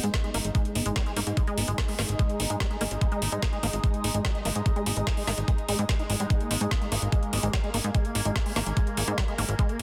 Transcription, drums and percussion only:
0.04 closed hi-hat
0.14 kick, snare, closed hi-hat
0.24 closed hi-hat
0.34 open hi-hat
0.45 closed hi-hat
0.55 kick, closed hi-hat
0.65 closed hi-hat
0.75 open hi-hat
0.86 closed hi-hat
0.96 kick, snare, closed hi-hat
1.06 closed hi-hat
1.16 open hi-hat
1.27 closed hi-hat
1.37 kick, closed hi-hat
1.47 closed hi-hat
1.58 open hi-hat
1.68 closed hi-hat
1.78 kick, snare, closed hi-hat
1.88 open hi-hat
1.99 snare, open hi-hat
2.09 closed hi-hat
2.19 kick, closed hi-hat
2.29 closed hi-hat
2.40 open hi-hat
2.50 closed hi-hat
2.60 kick, snare, closed hi-hat
2.71 closed hi-hat
2.81 open hi-hat
2.91 closed hi-hat
3.01 kick, closed hi-hat
3.12 closed hi-hat
3.22 open hi-hat
3.32 closed hi-hat
3.42 kick, snare, closed hi-hat
3.53 closed hi-hat
3.63 open hi-hat
3.73 closed hi-hat
3.84 kick, closed hi-hat
3.94 closed hi-hat
4.04 open hi-hat
4.14 closed hi-hat
4.25 kick, snare, closed hi-hat
4.35 closed hi-hat
4.45 open hi-hat
4.56 closed hi-hat
4.66 kick, closed hi-hat
4.76 closed hi-hat
4.86 open hi-hat
4.97 closed hi-hat
5.07 kick, snare, closed hi-hat
5.17 open hi-hat
5.27 snare, open hi-hat
5.38 closed hi-hat
5.48 kick, closed hi-hat
5.58 closed hi-hat
5.69 open hi-hat
5.79 closed hi-hat
5.89 kick, snare, closed hi-hat
5.99 closed hi-hat
6.10 open hi-hat
6.20 closed hi-hat
6.30 kick, closed hi-hat
6.40 closed hi-hat
6.51 open hi-hat
6.61 closed hi-hat
6.71 kick, snare, closed hi-hat
6.82 closed hi-hat
6.92 open hi-hat
7.02 closed hi-hat
7.12 kick, closed hi-hat
7.23 closed hi-hat
7.33 open hi-hat
7.43 closed hi-hat
7.53 kick, snare, closed hi-hat
7.64 closed hi-hat
7.74 open hi-hat
7.84 closed hi-hat
7.95 kick, closed hi-hat
8.05 closed hi-hat
8.15 open hi-hat
8.25 closed hi-hat
8.36 kick, snare, closed hi-hat
8.46 open hi-hat
8.56 snare, open hi-hat
8.66 closed hi-hat
8.77 kick, closed hi-hat
8.87 closed hi-hat
8.97 open hi-hat
9.08 closed hi-hat
9.18 kick, snare, closed hi-hat
9.28 closed hi-hat
9.38 open hi-hat
9.49 closed hi-hat
9.59 kick, closed hi-hat
9.69 closed hi-hat
9.79 open hi-hat

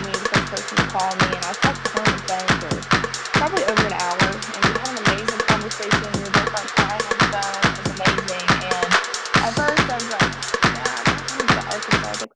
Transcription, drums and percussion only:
0.04 closed hi-hat
0.14 cross-stick, open hi-hat
0.25 cross-stick, closed hi-hat
0.35 kick, clap, closed hi-hat
0.47 closed hi-hat
0.57 open hi-hat
0.68 closed hi-hat
0.78 kick, clap, closed hi-hat
0.90 closed hi-hat
1.00 open hi-hat
1.11 closed hi-hat
1.21 kick, clap, closed hi-hat
1.33 cross-stick, closed hi-hat
1.43 open hi-hat
1.54 closed hi-hat
1.64 kick, clap, closed hi-hat
1.75 closed hi-hat
1.85 cross-stick, open hi-hat
1.97 cross-stick, closed hi-hat
2.07 kick, clap, closed hi-hat
2.18 closed hi-hat
2.28 open hi-hat
2.40 closed hi-hat
2.50 kick, clap, closed hi-hat
2.61 closed hi-hat
2.71 kick, open hi-hat
2.83 closed hi-hat
2.93 kick, clap, closed hi-hat
3.04 cross-stick, closed hi-hat
3.14 open hi-hat
3.25 closed hi-hat
3.35 kick, clap, closed hi-hat
3.47 closed hi-hat
3.57 cross-stick, open hi-hat
3.68 cross-stick, closed hi-hat
3.78 kick, clap, closed hi-hat
3.90 closed hi-hat
4.00 open hi-hat
4.11 closed hi-hat
4.21 kick, clap, closed hi-hat
4.32 closed hi-hat
4.42 open hi-hat
4.54 closed hi-hat
4.64 kick, clap, closed hi-hat
4.75 cross-stick, closed hi-hat
4.85 open hi-hat
4.97 closed hi-hat
5.07 kick, clap, closed hi-hat
5.18 closed hi-hat
5.28 cross-stick, open hi-hat
5.40 cross-stick, closed hi-hat
5.50 kick, clap, closed hi-hat
5.61 closed hi-hat
5.71 open hi-hat
5.83 closed hi-hat
5.93 kick, clap, closed hi-hat
6.04 closed hi-hat
6.14 kick, open hi-hat
6.25 closed hi-hat
6.35 kick, clap, closed hi-hat
6.47 cross-stick, closed hi-hat
6.57 open hi-hat
6.68 closed hi-hat
6.78 kick, clap, closed hi-hat
6.90 closed hi-hat
7.00 cross-stick, open hi-hat
7.11 cross-stick, closed hi-hat
7.21 kick, clap, closed hi-hat
7.33 closed hi-hat
7.43 open hi-hat
7.54 closed hi-hat
7.64 kick, clap, closed hi-hat
7.75 closed hi-hat
7.85 kick, open hi-hat
7.97 closed hi-hat
8.07 kick, clap, closed hi-hat
8.18 cross-stick, closed hi-hat
8.28 open hi-hat
8.40 closed hi-hat
8.50 kick, clap, closed hi-hat
8.61 closed hi-hat
8.71 cross-stick, open hi-hat
8.83 cross-stick, closed hi-hat
8.93 clap, closed hi-hat
9.04 closed hi-hat
9.14 open hi-hat
9.25 closed hi-hat
9.36 kick, clap, closed hi-hat, crash
9.47 closed hi-hat
9.57 kick, open hi-hat
9.68 cross-stick, closed hi-hat
9.78 kick, cross-stick, clap, closed hi-hat
9.90 closed hi-hat
10.00 open hi-hat
10.11 closed hi-hat
10.21 kick, clap, closed hi-hat
10.33 closed hi-hat
10.43 open hi-hat
10.48 closed hi-hat
10.54 cross-stick, closed hi-hat
10.64 kick, clap, closed hi-hat
10.75 closed hi-hat
10.85 cross-stick, open hi-hat
10.97 open hi-hat
11.07 kick, clap, closed hi-hat
11.18 closed hi-hat
11.28 open hi-hat
11.40 cross-stick, closed hi-hat
11.50 kick, cross-stick, clap, closed hi-hat
11.61 closed hi-hat
11.71 open hi-hat
11.83 closed hi-hat
11.93 kick, clap, closed hi-hat
12.04 open hi-hat
12.14 open hi-hat
12.20 closed hi-hat

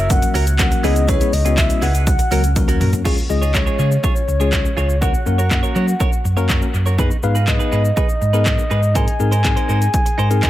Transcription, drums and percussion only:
0.10 kick, closed hi-hat, shaker
0.22 closed hi-hat, shaker
0.35 open hi-hat, shaker
0.47 closed hi-hat, shaker
0.59 kick, clap, closed hi-hat, shaker
0.71 closed hi-hat, shaker
0.84 open hi-hat, shaker
0.96 closed hi-hat, shaker
1.08 kick, closed hi-hat, shaker
1.21 closed hi-hat, shaker
1.33 open hi-hat, shaker
1.45 closed hi-hat, shaker
1.58 kick, clap, closed hi-hat, shaker
1.70 closed hi-hat, shaker
1.82 open hi-hat, shaker
1.95 closed hi-hat, shaker
2.07 kick, closed hi-hat, shaker
2.19 closed hi-hat, shaker
2.31 open hi-hat, shaker
2.44 closed hi-hat, shaker
2.56 kick, closed hi-hat, high tom, shaker
2.68 closed hi-hat, shaker
2.81 mid tom, open hi-hat, shaker
2.93 closed hi-hat, floor tom, shaker
3.05 kick, crash, shaker
3.18 shaker
3.30 shaker
3.42 shaker
3.54 kick, clap, shaker
3.67 shaker
3.79 shaker
3.92 shaker
4.04 kick, shaker
4.16 shaker
4.29 shaker
4.40 shaker
4.53 kick, clap, shaker
4.65 shaker
4.78 shaker
4.90 shaker
5.02 kick, shaker
5.14 shaker
5.26 shaker
5.39 shaker
5.51 kick, clap, shaker
5.64 shaker
5.76 shaker
5.88 shaker
6.00 kick, shaker
6.13 shaker
6.25 shaker
6.37 shaker
6.50 kick, clap, shaker
6.62 shaker
6.74 shaker
6.86 shaker
6.99 kick, shaker
7.11 shaker
7.23 shaker
7.35 shaker
7.48 kick, clap, shaker
7.60 shaker
7.72 shaker
7.85 shaker
7.97 kick, shaker
8.09 shaker
8.22 shaker
8.34 shaker
8.46 kick, clap, shaker
8.59 shaker
8.71 shaker
8.83 shaker
8.95 kick, closed hi-hat, shaker
9.08 closed hi-hat, shaker
9.20 shaker
9.32 closed hi-hat, shaker
9.45 kick, clap, closed hi-hat, shaker
9.57 closed hi-hat, shaker
9.69 shaker
9.82 closed hi-hat, shaker
9.94 kick, closed hi-hat, shaker
10.06 closed hi-hat, shaker
10.19 shaker
10.31 closed hi-hat, shaker
10.43 kick, clap, closed hi-hat, shaker

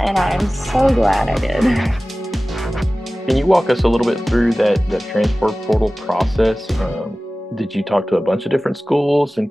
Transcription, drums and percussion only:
0.07 closed hi-hat
0.16 snare, closed hi-hat, open hi-hat
0.30 snare, closed hi-hat
0.40 kick, snare, closed hi-hat
0.55 snare
0.65 closed hi-hat, open hi-hat
0.79 closed hi-hat
0.88 kick, closed hi-hat
1.03 snare
1.13 closed hi-hat, open hi-hat
1.37 kick, snare, closed hi-hat
1.61 closed hi-hat, open hi-hat
1.76 closed hi-hat
1.85 kick, closed hi-hat, open hi-hat
2.00 snare, closed hi-hat
2.09 closed hi-hat, open hi-hat
2.24 closed hi-hat
2.34 kick, snare, closed hi-hat
2.58 closed hi-hat, open hi-hat
2.73 closed hi-hat
2.82 kick, closed hi-hat
3.06 open hi-hat
3.30 kick, snare, closed hi-hat
3.55 open hi-hat
3.69 closed hi-hat
3.79 kick, closed hi-hat
3.93 closed hi-hat
4.03 open hi-hat
4.18 closed hi-hat
4.27 kick, snare, closed hi-hat
4.52 open hi-hat
4.66 closed hi-hat
4.76 kick, closed hi-hat
4.90 snare
5.00 open hi-hat
5.24 kick, snare, closed hi-hat
5.48 open hi-hat
5.63 closed hi-hat
5.73 kick, closed hi-hat
5.87 closed hi-hat
5.97 open hi-hat
6.11 closed hi-hat
6.20 kick, snare, closed hi-hat
6.35 kick
6.45 open hi-hat
6.60 closed hi-hat
6.69 kick, snare

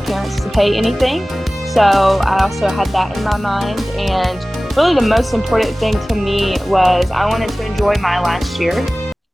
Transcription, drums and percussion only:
0.07 snare, clap, ride, tambourine
0.23 snare
0.38 kick, ride, tambourine
0.54 kick, ride, tambourine
0.84 ride, tambourine
1.00 kick, snare, clap, ride, tambourine
1.30 ride, tambourine
1.47 kick, ride, tambourine
1.76 ride, tambourine
1.93 snare, clap, ride, tambourine
2.09 snare
2.22 kick, ride, tambourine
2.39 kick, ride, tambourine
2.68 ride, tambourine
2.85 kick, snare, clap, ride, tambourine
3.15 snare, ride, tambourine
3.32 kick, ride, tambourine
3.61 ride, tambourine
3.78 snare, clap, ride, tambourine
4.07 kick, ride, tambourine
4.24 kick, ride, tambourine
4.54 ride, tambourine
4.70 kick, snare, clap, ride, tambourine
5.00 snare, ride, tambourine
5.17 kick, ride, tambourine
5.46 ride, tambourine
5.63 snare, clap, ride, tambourine
5.78 snare
5.92 kick, ride, tambourine
6.09 kick, ride, tambourine
6.39 ride, tambourine
6.55 kick, snare, clap, ride, tambourine
6.85 ride, tambourine
7.02 kick, ride, tambourine
7.31 ride, tambourine
7.49 snare, clap, ride, tambourine
7.78 kick, ride, tambourine
7.95 kick, ride, tambourine
8.25 ride, tambourine
8.41 kick, snare, clap, ride, tambourine
8.71 snare, ride, tambourine
8.88 kick, ride, tambourine

